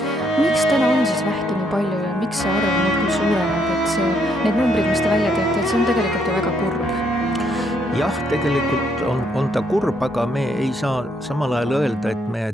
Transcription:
Already playing: G2 D#3 G3 A#3
0.02 G3 C#4
0.20 G#2 D#4
0.39 D#3
0.58 G#3
0.75 B3
0.94 G#3
1.12 D#3
1.32 G#3
1.48 D#3
1.66 G#3
1.84 D#3
2.03 G#3
2.22 D#3
2.36 C#4
2.40 C#2
2.57 G#2
2.76 E3
2.93 G#3
3.08 C#4 D#4
3.30 G#3
3.43 E4
3.49 C#2
3.67 C#3
3.85 E3
4.01 A#3
4.15 D#4
4.22 C#4
4.36 A#3 C#4
4.54 D#2 D#4
4.76 A#2
4.95 F#3
5.13 A#3
5.27 E4
5.32 F#3
5.51 A#3
5.64 F#4
5.70 D#2
5.87 D#3
5.99 G#4
6.07 F#3
6.12 A#4
6.20 F#4
6.25 D#3 G#4
6.37 F#4
6.42 B3 E4
6.50 D#4
6.59 C#4
6.64 F#4
6.68 B3
6.78 A#3
6.83 C#2
7.01 G#2
7.21 E3
7.38 G#3
7.55 A#3 B3
7.80 G#3
7.93 C#4
7.99 D#2
8.18 A#2
8.38 D#3
8.58 G3
8.79 A#3
8.99 G3
9.15 G#2 G#3
9.41 D#3
9.62 G#3
9.81 B3
10.02 G#3
10.22 D#3
10.44 G#3
10.66 D#3
10.86 G#3
11.06 D#3
11.26 G#3
11.48 D#3
11.64 G#2 G#3
12.06 G#4

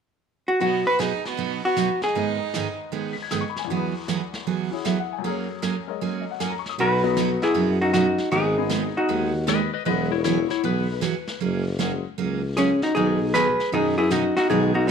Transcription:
0.48 F#4
0.60 B2 F#3 B3 D#4 F#4 B4, brush sweep
0.64 F#5
0.87 F#4 B4
0.99 B2 F#3 B3 D#4 F#4 G#4, snare, hi-hat pedal
1.25 B3 F#4, snare
1.37 B2 F#3 B3 D#4 F#4, brush sweep
1.65 B3 F#4
1.76 B2 F#3 B3 D#4 F#4, snare, hi-hat pedal
2.02 D#4 G#4, snare
2.13 G#2 D#3 G#3 B3 D#4 G#4 B4, brush sweep
2.18 D#5
2.54 G#2 D#3 G#3 B3 D#4 G#4, snare, hi-hat pedal
2.92 G#2 D#3 G#3 B3 D#4 G#4, brush sweep
3.13 B6
3.22 G#6
3.31 G#2 D#3 G#3 B3 D#4 G#4 D#6, snare, hi-hat pedal
3.41 C#6
3.50 B5
3.56 G#5, snare
3.65 E2 E3
3.69 E3 F#3 B3 F#4 G#4, brush sweep
3.76 B4
4.08 E3 F#3 B3 F#4 G#4, snare, hi-hat pedal
4.34 snare
4.47 E3 F#3 B3 F#4 G#4, brush sweep
4.71 E3 E4 F#4 G#4 C#5
4.85 E3 F#3 B3 F#4 G#4 E5, snare, hi-hat pedal
4.99 F#5
5.13 G#5
5.19 F#2 F#3
5.24 F#3 A#3 C#4 G#4 A#4, brush sweep
5.30 C#5
5.62 F#3 A#3 C#4 G#4, snare, hi-hat pedal
5.87 G#3 A#4 C#5 D#5
6.01 F#3 A#3 C#4 G#4, brush sweep
6.21 D#5
6.31 F#5
6.40 F#3 A#3 C#4 G#4 G#5, snare, hi-hat pedal
6.50 A#5
6.59 C#6
6.66 D#6, snare
6.78 B1 B2 F#3 B3 D#4 F#4 B4, brush sweep
7.03 F#3 B3 D#4 F#4
7.17 B2 F#3 B3 D#4 F#4, snare, hi-hat pedal
7.42 E4 G#4, snare
7.54 F#2 B2 F#3 B3 D#4 F#4, brush sweep
7.81 D#4 F#4
7.93 B2 F#3 B3 D#4 F#4, snare, hi-hat pedal
8.18 snare
8.31 G#1 D#3 G#3 B3 D#4 G#4, brush sweep
8.58 G#3 B3 D#4 G#4
8.69 D#3 G#3 B3 D#4 G#4, snare, hi-hat pedal
8.97 D#4 F#4
9.09 D#2 D#3 G#3 B3 D#4 G#4, brush sweep
9.47 D#3 G#3 B3 D#4 G#4 B4 D#5, snare, hi-hat pedal
9.74 B4 D#5
9.85 E1 E3 F#3 G#3 B3 E4 F#4 G#4 B4 D#5, brush sweep
10.11 E4 C#5
10.24 E3 F#3 B3 E4 F#4 G#4 C#5, snare, hi-hat pedal
10.50 E4 C#5, snare
10.63 B1 E3 F#3 B3 F#4 G#4 B4, brush sweep
11.01 E3 F#3 B3 F#4 G#4, snare, hi-hat pedal
11.28 snare
11.40 F#1 F#3 A#3 C#4 G#4, brush sweep
11.79 F#3 G#3 A#3 C#4 F#4 G#4, snare, hi-hat pedal
12.18 C#2 F#3 A#3 C#4 G#4, brush sweep
12.57 F#3 A#3 C#4 G#4, snare, hi-hat pedal
12.82 D#4 F#4, snare
12.95 B1 B2 D#3 F#3 B3 D#4 G#4, brush sweep
13.34 B2 D#3 F#3 B3 D#4 G#4 B4, snare, hi-hat pedal
13.60 snare
13.72 F#2 B2 D#3 F#3 B3 D#4 G#4, brush sweep
13.98 E4 G#4
14.10 B2 D#3 F#3 B3 D#4 F#4 G#4, snare, hi-hat pedal
14.37 D#4 F#4, snare
14.50 B1 B2 D#3 F#3 G#3 B3 D#4 F#4 G#4, brush sweep
14.75 D#4 F#4

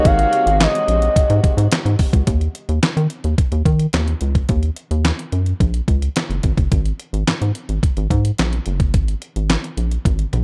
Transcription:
Already playing: C3 C#3 G#3 A#3 D#4 F#4 G#4 C#5
0.05 G#1 F5, kick, closed hi-hat
0.19 closed hi-hat
0.33 closed hi-hat
0.46 G#1, closed hi-hat
0.60 D#5, snare, clap, closed hi-hat
0.75 closed hi-hat
0.88 A#1, closed hi-hat
1.02 closed hi-hat
1.16 kick, closed hi-hat
1.30 G#2, closed hi-hat
1.44 kick, closed hi-hat
1.57 G#2, closed hi-hat
1.72 snare, clap, closed hi-hat
1.85 G#2, closed hi-hat
1.99 kick, open hi-hat
2.13 C#2, kick, closed hi-hat
2.27 D#2, kick, closed hi-hat
2.41 closed hi-hat
2.55 closed hi-hat
2.69 D#2, closed hi-hat
2.83 D#3, snare, clap, closed hi-hat
2.97 D#3, closed hi-hat
3.10 closed hi-hat
3.24 D#2, closed hi-hat
3.38 kick, closed hi-hat
3.52 D#2, closed hi-hat
3.65 D#3, kick, closed hi-hat
3.79 closed hi-hat
3.93 D#2, snare, clap, closed hi-hat
4.08 closed hi-hat
4.21 C#2, closed hi-hat
4.35 kick, closed hi-hat
4.49 D#2, kick, closed hi-hat
4.63 closed hi-hat
4.76 closed hi-hat
4.91 D#2, closed hi-hat
5.05 snare, clap, closed hi-hat
5.19 closed hi-hat
5.32 F#2, closed hi-hat
5.46 closed hi-hat
5.60 A#1, kick, closed hi-hat
5.74 closed hi-hat
5.88 C#2, kick, closed hi-hat
6.02 closed hi-hat
6.16 snare, clap, closed hi-hat
6.30 F#1, closed hi-hat
6.43 G#1, kick, closed hi-hat
6.57 F#1, kick, closed hi-hat
6.72 G#1, kick, closed hi-hat
6.86 closed hi-hat
7.00 closed hi-hat
7.13 G#1, closed hi-hat
7.27 G#2, snare, clap, closed hi-hat
7.42 G#2, closed hi-hat
7.55 closed hi-hat
7.69 G#1, closed hi-hat
7.83 kick, closed hi-hat
7.97 G#1, closed hi-hat
8.10 G#2, kick, closed hi-hat
8.25 closed hi-hat
8.38 A#1, snare, clap, closed hi-hat
8.53 closed hi-hat
8.66 F#1, closed hi-hat
8.80 kick, closed hi-hat
8.94 G#1, kick, closed hi-hat
9.08 closed hi-hat
9.22 closed hi-hat
9.36 G#1, closed hi-hat
9.50 snare, clap, closed hi-hat
9.64 closed hi-hat
9.77 A#1, closed hi-hat
9.91 closed hi-hat
10.05 G#1, kick, closed hi-hat, high tom
10.19 closed hi-hat
10.33 A#1, closed hi-hat, mid tom

